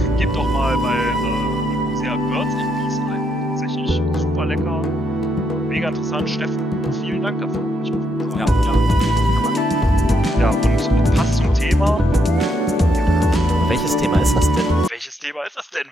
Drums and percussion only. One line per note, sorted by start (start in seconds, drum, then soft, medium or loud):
4.14 high bongo medium
4.58 high bongo soft
4.58 high conga medium
4.84 high bongo medium
5.23 high bongo soft
5.37 high conga medium
5.50 high bongo medium
5.76 high conga medium
5.93 high bongo soft
6.19 high bongo medium
6.19 high conga medium
6.59 high bongo soft
6.72 high conga medium
6.84 high bongo medium
6.84 low conga medium
7.12 high conga medium
7.27 high bongo soft
7.54 high bongo medium
7.54 high conga medium
7.93 high bongo soft
7.93 high conga medium
8.20 high bongo medium
8.35 high conga medium
8.47 kick loud
8.47 closed hi-hat medium
8.47 high bongo medium
8.47 shaker medium
8.63 closed hi-hat medium
8.63 shaker soft
8.74 high bongo medium
8.89 kick loud
8.89 closed hi-hat soft
8.89 high conga medium
8.89 shaker medium
9.01 snare medium
9.01 closed hi-hat medium
9.01 shaker medium
9.16 closed hi-hat soft
9.16 high bongo medium
9.16 shaker soft
9.28 high conga medium
9.44 high bongo medium
9.44 shaker medium
9.55 closed hi-hat medium
9.55 shaker medium
9.70 closed hi-hat soft
9.70 high conga medium
9.70 shaker soft
9.82 kick loud
9.82 high bongo medium
9.98 shaker medium
10.09 closed hi-hat medium
10.09 high bongo medium
10.09 high conga medium
10.09 shaker medium
10.25 snare medium
10.25 closed hi-hat soft
10.25 shaker soft
10.51 high bongo medium
10.51 high conga medium
10.51 shaker medium
10.63 closed hi-hat medium
10.63 shaker medium
10.78 closed hi-hat soft
10.78 high bongo medium
10.78 shaker soft
11.05 kick loud
11.05 closed hi-hat soft
11.05 high conga loud
11.05 shaker medium
11.16 snare medium
11.16 closed hi-hat medium
11.16 high bongo medium
11.16 low conga medium
11.16 shaker medium
11.32 closed hi-hat soft
11.32 shaker soft
11.44 kick loud
11.44 high bongo medium
11.60 shaker medium
11.71 closed hi-hat medium
11.71 shaker medium
11.86 closed hi-hat soft
11.86 high bongo medium
11.86 high conga loud
11.86 shaker soft
12.14 high bongo medium
12.14 shaker medium
12.25 closed hi-hat medium
12.25 high conga medium
12.25 shaker medium
12.41 snare medium
12.41 closed hi-hat soft
12.41 shaker soft
12.52 high bongo medium
12.67 high conga loud
12.67 shaker medium
12.79 kick loud
12.79 closed hi-hat medium
12.79 high bongo medium
12.79 shaker medium
12.95 closed hi-hat soft
12.95 shaker soft
13.22 kick loud
13.22 closed hi-hat soft
13.22 high bongo medium
13.22 high conga medium
13.22 shaker medium
13.33 snare medium
13.33 closed hi-hat medium
13.33 shaker medium
13.49 closed hi-hat soft
13.49 high bongo medium
13.49 shaker soft
13.61 high conga medium
13.77 shaker medium
13.87 closed hi-hat medium
13.87 high bongo soft
13.87 shaker medium
14.03 closed hi-hat soft
14.03 high conga medium
14.03 shaker soft
14.14 kick loud
14.14 high bongo medium
14.31 shaker medium
14.41 closed hi-hat medium
14.41 high conga medium
14.41 shaker medium
14.57 snare medium
14.57 closed hi-hat soft
14.57 high bongo medium
14.57 shaker soft
14.83 high bongo medium
14.83 high conga loud